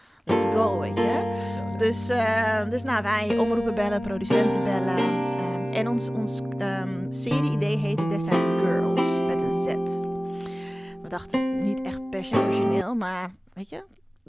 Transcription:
0, 0, Header, 1, 2, 480
1, 0, Start_track
1, 0, Key_signature, -2, "minor"
1, 0, Tempo, 1002841
1, 143, Time_signature, 4, 2, 24, 8
1, 6132, End_track
2, 0, Start_track
2, 0, Title_t, "Hollow-body jazz guitar"
2, 0, Program_c, 0, 26
2, 140, Note_on_c, 0, 43, 59
2, 141, Note_on_c, 0, 55, 45
2, 145, Note_on_c, 0, 58, 45
2, 148, Note_on_c, 0, 65, 50
2, 152, Note_on_c, 0, 69, 48
2, 461, Note_off_c, 0, 65, 0
2, 462, Note_off_c, 0, 58, 0
2, 462, Note_off_c, 0, 69, 0
2, 464, Note_on_c, 0, 58, 48
2, 466, Note_on_c, 0, 65, 48
2, 470, Note_on_c, 0, 69, 43
2, 1574, Note_off_c, 0, 58, 0
2, 1580, Note_on_c, 0, 58, 45
2, 2043, Note_off_c, 0, 55, 0
2, 2046, Note_off_c, 0, 65, 0
2, 2047, Note_off_c, 0, 69, 0
2, 2058, Note_off_c, 0, 58, 0
2, 2060, Note_on_c, 0, 48, 62
2, 2061, Note_off_c, 0, 43, 0
2, 2061, Note_on_c, 0, 55, 49
2, 2063, Note_on_c, 0, 58, 53
2, 2066, Note_on_c, 0, 62, 36
2, 2070, Note_on_c, 0, 70, 59
2, 2374, Note_off_c, 0, 58, 0
2, 2380, Note_off_c, 0, 62, 0
2, 2380, Note_on_c, 0, 58, 48
2, 2381, Note_off_c, 0, 70, 0
2, 2384, Note_on_c, 0, 62, 51
2, 2389, Note_on_c, 0, 70, 47
2, 3497, Note_off_c, 0, 48, 0
2, 3499, Note_on_c, 0, 50, 51
2, 3818, Note_off_c, 0, 50, 0
2, 3820, Note_on_c, 0, 52, 49
2, 3962, Note_off_c, 0, 55, 0
2, 3966, Note_off_c, 0, 70, 0
2, 3977, Note_off_c, 0, 52, 0
2, 3979, Note_on_c, 0, 53, 62
2, 3982, Note_on_c, 0, 57, 53
2, 3983, Note_off_c, 0, 58, 0
2, 3985, Note_off_c, 0, 62, 0
2, 3987, Note_on_c, 0, 60, 44
2, 3990, Note_on_c, 0, 64, 54
2, 3993, Note_on_c, 0, 67, 54
2, 4290, Note_off_c, 0, 60, 0
2, 4291, Note_off_c, 0, 67, 0
2, 4292, Note_on_c, 0, 60, 45
2, 4293, Note_off_c, 0, 64, 0
2, 4297, Note_on_c, 0, 67, 53
2, 4299, Note_on_c, 0, 64, 52
2, 5419, Note_off_c, 0, 60, 0
2, 5427, Note_on_c, 0, 60, 53
2, 5882, Note_off_c, 0, 53, 0
2, 5883, Note_off_c, 0, 64, 0
2, 5884, Note_off_c, 0, 57, 0
2, 5886, Note_off_c, 0, 60, 0
2, 5902, Note_off_c, 0, 67, 0
2, 5902, Note_on_c, 0, 45, 63
2, 5907, Note_on_c, 0, 57, 52
2, 5911, Note_on_c, 0, 60, 48
2, 5912, Note_on_c, 0, 63, 45
2, 5917, Note_on_c, 0, 67, 58
2, 6132, Note_off_c, 0, 45, 0
2, 6132, Note_off_c, 0, 57, 0
2, 6132, Note_off_c, 0, 60, 0
2, 6132, Note_off_c, 0, 63, 0
2, 6132, Note_off_c, 0, 67, 0
2, 6132, End_track
0, 0, End_of_file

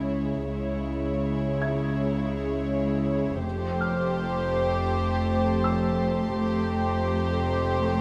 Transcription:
0, 0, Header, 1, 8, 480
1, 0, Start_track
1, 0, Tempo, 731707
1, 336, Time_signature, 4, 2, 24, 8
1, 5249, End_track
2, 0, Start_track
2, 0, Title_t, "Felt piano"
2, 0, Program_c, 0, 0
2, 0, Control_c, 0, 64, 127
2, 0, Note_on_c, 0, 90, 26
2, 310, Note_off_c, 0, 90, 0
2, 1058, Note_on_c, 0, 76, 26
2, 1060, Note_on_c, 0, 92, 35
2, 2268, Control_c, 0, 64, 0
2, 2378, Control_c, 0, 64, 127
2, 2471, Note_off_c, 0, 76, 0
2, 2472, Note_off_c, 0, 92, 0
2, 2498, Note_on_c, 0, 89, 42
2, 3701, Note_on_c, 0, 88, 48
2, 3911, Note_off_c, 0, 89, 0
2, 5112, Note_off_c, 0, 88, 0
2, 5135, Note_on_c, 0, 84, 35
2, 5249, Note_off_c, 0, 84, 0
2, 5249, End_track
3, 0, Start_track
3, 0, Title_t, "Violin section"
3, 0, Program_c, 1, 48
3, 2253, Note_on_c, 1, 84, 40
3, 2254, Note_on_c, 1, 81, 38
3, 4576, Note_off_c, 1, 81, 0
3, 4576, Note_on_c, 1, 82, 38
3, 5249, Note_off_c, 1, 82, 0
3, 5249, Note_off_c, 1, 84, 0
3, 5249, End_track
4, 0, Start_track
4, 0, Title_t, "Violin section"
4, 0, Program_c, 2, 48
4, 0, Note_on_c, 2, 73, 35
4, 308, Note_off_c, 2, 73, 0
4, 323, Note_on_c, 2, 73, 38
4, 2223, Note_off_c, 2, 73, 0
4, 2255, Note_on_c, 2, 72, 52
4, 4161, Note_off_c, 2, 72, 0
4, 4169, Note_on_c, 2, 72, 58
4, 5249, Note_off_c, 2, 72, 0
4, 5249, End_track
5, 0, Start_track
5, 0, Title_t, "Violin section"
5, 0, Program_c, 3, 48
5, 0, Note_on_c, 3, 64, 36
5, 311, Note_off_c, 3, 64, 0
5, 336, Note_on_c, 3, 64, 38
5, 2230, Note_off_c, 3, 64, 0
5, 2258, Note_on_c, 3, 67, 50
5, 4154, Note_off_c, 3, 67, 0
5, 4162, Note_on_c, 3, 67, 58
5, 5249, Note_off_c, 3, 67, 0
5, 5249, End_track
6, 0, Start_track
6, 0, Title_t, "Viola section"
6, 0, Program_c, 4, 48
6, 0, Note_on_c, 4, 56, 35
6, 310, Note_off_c, 4, 56, 0
6, 339, Note_on_c, 4, 56, 39
6, 2231, Note_off_c, 4, 56, 0
6, 2253, Note_on_c, 4, 57, 50
6, 4148, Note_off_c, 4, 57, 0
6, 4175, Note_on_c, 4, 57, 57
6, 5249, Note_off_c, 4, 57, 0
6, 5249, End_track
7, 0, Start_track
7, 0, Title_t, "Cello section"
7, 0, Program_c, 5, 48
7, 0, Note_on_c, 5, 49, 36
7, 311, Note_off_c, 5, 49, 0
7, 336, Note_on_c, 5, 49, 38
7, 2230, Note_off_c, 5, 49, 0
7, 2254, Note_on_c, 5, 41, 51
7, 4149, Note_off_c, 5, 41, 0
7, 4169, Note_on_c, 5, 41, 58
7, 5249, Note_off_c, 5, 41, 0
7, 5249, End_track
8, 0, Start_track
8, 0, Title_t, "Double bass section"
8, 0, Program_c, 6, 48
8, 0, Note_on_c, 6, 37, 35
8, 311, Note_off_c, 6, 37, 0
8, 335, Note_on_c, 6, 37, 38
8, 2229, Note_off_c, 6, 37, 0
8, 2255, Note_on_c, 6, 29, 46
8, 4149, Note_off_c, 6, 29, 0
8, 4179, Note_on_c, 6, 29, 57
8, 5249, Note_off_c, 6, 29, 0
8, 5249, End_track
0, 0, End_of_file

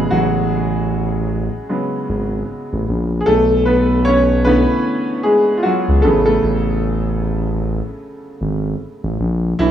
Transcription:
0, 0, Header, 1, 3, 480
1, 0, Start_track
1, 0, Tempo, 789474
1, 63, Time_signature, 4, 2, 24, 8
1, 5901, End_track
2, 0, Start_track
2, 0, Title_t, "Grand piano"
2, 0, Program_c, 0, 0
2, 0, Control_c, 0, 64, 127
2, 0, Note_on_c, 0, 49, 49
2, 0, Note_on_c, 0, 54, 45
2, 0, Note_on_c, 0, 56, 60
2, 0, Note_on_c, 0, 59, 53
2, 0, Note_on_c, 0, 68, 78
2, 64, Note_on_c, 0, 66, 74
2, 69, Note_off_c, 0, 54, 0
2, 70, Note_off_c, 0, 68, 0
2, 78, Note_on_c, 0, 54, 60
2, 519, Note_off_c, 0, 66, 0
2, 526, Note_off_c, 0, 54, 0
2, 1019, Note_off_c, 0, 49, 0
2, 1023, Note_off_c, 0, 59, 0
2, 1028, Note_on_c, 0, 49, 38
2, 1030, Note_on_c, 0, 54, 39
2, 1031, Note_off_c, 0, 56, 0
2, 1031, Note_on_c, 0, 56, 36
2, 1032, Note_on_c, 0, 59, 45
2, 1242, Note_off_c, 0, 49, 0
2, 1243, Note_off_c, 0, 54, 0
2, 1244, Note_off_c, 0, 56, 0
2, 1244, Note_off_c, 0, 59, 0
2, 1949, Note_on_c, 0, 68, 64
2, 1982, Note_on_c, 0, 69, 94
2, 1983, Note_off_c, 0, 68, 0
2, 1992, Control_c, 0, 64, 0
2, 1996, Note_on_c, 0, 57, 76
2, 2085, Control_c, 0, 64, 127
2, 2213, Note_off_c, 0, 57, 0
2, 2222, Note_on_c, 0, 71, 79
2, 2230, Note_off_c, 0, 69, 0
2, 2236, Note_on_c, 0, 59, 63
2, 2276, Note_off_c, 0, 71, 0
2, 2288, Note_off_c, 0, 59, 0
2, 2461, Note_on_c, 0, 73, 89
2, 2479, Note_on_c, 0, 61, 67
2, 2695, Note_off_c, 0, 61, 0
2, 2703, Note_on_c, 0, 71, 90
2, 2710, Note_off_c, 0, 73, 0
2, 2711, Note_on_c, 0, 50, 49
2, 2714, Note_on_c, 0, 52, 45
2, 2717, Note_on_c, 0, 57, 47
2, 2719, Note_on_c, 0, 61, 54
2, 2721, Note_on_c, 0, 59, 71
2, 3168, Note_off_c, 0, 59, 0
2, 3182, Note_on_c, 0, 68, 79
2, 3197, Note_on_c, 0, 56, 60
2, 3198, Note_off_c, 0, 71, 0
2, 3382, Note_off_c, 0, 56, 0
2, 3390, Note_on_c, 0, 65, 57
2, 3395, Note_off_c, 0, 68, 0
2, 3422, Note_on_c, 0, 66, 72
2, 3424, Note_off_c, 0, 65, 0
2, 3439, Note_on_c, 0, 54, 59
2, 3643, Note_off_c, 0, 50, 0
2, 3644, Note_off_c, 0, 52, 0
2, 3646, Note_off_c, 0, 57, 0
2, 3647, Note_off_c, 0, 61, 0
2, 3655, Note_off_c, 0, 54, 0
2, 3660, Note_on_c, 0, 69, 78
2, 3670, Note_off_c, 0, 66, 0
2, 3670, Note_on_c, 0, 49, 49
2, 3671, Control_c, 0, 64, 0
2, 3671, Note_on_c, 0, 54, 43
2, 3674, Note_on_c, 0, 68, 45
2, 3675, Note_on_c, 0, 59, 55
2, 3677, Note_on_c, 0, 57, 62
2, 3785, Control_c, 0, 64, 127
2, 3795, Note_off_c, 0, 69, 0
2, 3804, Note_off_c, 0, 57, 0
2, 3804, Note_on_c, 0, 69, 76
2, 3822, Note_on_c, 0, 57, 62
2, 4004, Note_off_c, 0, 49, 0
2, 4004, Note_off_c, 0, 54, 0
2, 4006, Note_off_c, 0, 68, 0
2, 4007, Note_off_c, 0, 59, 0
2, 5557, Note_off_c, 0, 69, 0
2, 5567, Note_off_c, 0, 57, 0
2, 5830, Note_on_c, 0, 64, 93
2, 5832, Control_c, 0, 64, 0
2, 5838, Note_on_c, 0, 52, 69
2, 5901, Note_off_c, 0, 52, 0
2, 5901, Note_off_c, 0, 64, 0
2, 5901, End_track
3, 0, Start_track
3, 0, Title_t, "Analog synth bass"
3, 0, Program_c, 1, 38
3, 73, Note_on_c, 1, 33, 104
3, 907, Note_off_c, 1, 33, 0
3, 1273, Note_on_c, 1, 32, 85
3, 1480, Note_off_c, 1, 32, 0
3, 1658, Note_on_c, 1, 33, 83
3, 1738, Note_off_c, 1, 33, 0
3, 1755, Note_on_c, 1, 34, 94
3, 1961, Note_off_c, 1, 34, 0
3, 1992, Note_on_c, 1, 35, 106
3, 2827, Note_off_c, 1, 35, 0
3, 3577, Note_on_c, 1, 37, 91
3, 3657, Note_off_c, 1, 37, 0
3, 3675, Note_on_c, 1, 33, 96
3, 3881, Note_off_c, 1, 33, 0
3, 3914, Note_on_c, 1, 33, 106
3, 4748, Note_off_c, 1, 33, 0
3, 5113, Note_on_c, 1, 32, 89
3, 5320, Note_off_c, 1, 32, 0
3, 5497, Note_on_c, 1, 33, 77
3, 5577, Note_off_c, 1, 33, 0
3, 5593, Note_on_c, 1, 34, 96
3, 5800, Note_off_c, 1, 34, 0
3, 5830, Note_on_c, 1, 35, 108
3, 5901, Note_off_c, 1, 35, 0
3, 5901, End_track
0, 0, End_of_file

